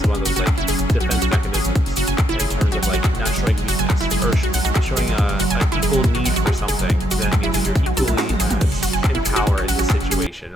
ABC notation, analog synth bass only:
X:1
M:4/4
L:1/16
Q:1/4=140
K:F#m
V:1 name="Analog synth bass" clef=bass
z F,,, F,,, F,,, z F,,, F,,, F,,, z B,,, B,,, B,,, z G,,, G,,, G,,, | z F,,, F,,, F,,, z F,,, F,,, F,,, z G,,, A,,, A,,, z F,,, F,,, F,,, | z F,,, F,,, F,,, z F,,, F,,, F,,, z B,,, B,,, B,,, z G,,, G,,, G,,, | z F,,, F,,, F,,, z F,,, F,,, F,,, z G,,, A,,, A,,, z F,,, F,,, F,,, |
z F,,, F,,, F,,, z F,,, F,,, F,,, z B,,, B,,, B,,, z A,,, A,,, A,,, | z F,,, F,,, F,,, z F,,, F,,, F,,, z G,,, A,,, A,,, z F,,, F,,, F,,, |]